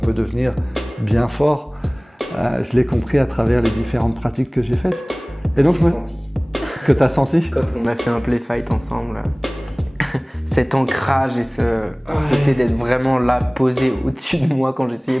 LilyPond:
<<
  \new Staff \with { instrumentName = "Sub bass" } { \clef bass \time 4/4 \key gis \minor \tempo 4 = 83 b,,4. a,,8 fis,,16 fis,,8 r16 d,,16 d,,16 r16 ais,,16 | b,,4. a,,8 fis,,16 fis,,8 r16 gis,,16 gis,,16 gis,,8~ | gis,,4. gis,,8 dis,16 dis,8 r16 b,,16 b,,16 r16 g,,16 | gis,,4. fis,,8 dis,16 dis,8 r16 fis,16 fis,16 r16 d,,16 |
dis,,4. eis,,8 ais,,16 ais,,8 r16 bis,,16 bis,,16 r16 d,,16 | }
  \new DrumStaff \with { instrumentName = "Drums" } \drummode { \time 4/4 <hh bd>8. bd16 <hh sn>8 <hh bd>8 hh8 <hh bd>8 <hh sn>4 | <hh bd>8. bd16 <hh sn>8 <hh bd>8 hh8 <hh bd>16 ss16 <hh sn>8 bd8 | <hh bd>8. bd16 <hh sn>8 <hh bd>8 hh8 <hh bd>8 <hh sn>4 | <hh bd>8. bd16 <hh sn>8 <hh bd>8 hh8 <hh bd>8 <hh sn>4 |
<hh bd>8. bd16 <hh sn>8 <hh bd>8 hh8 <hh bd>8 <hh sn>4 | }
>>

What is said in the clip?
peut devenir bien fort. Euh, je l'ai compris à travers les différentes pratiques que j'ai faites. Et donc, senti. Que t'as senti? Quand on a fait un play fight ensemble, cet ancrage et ce, ce fait d'être vraiment là, posé au-dessus de moi quand j'essayais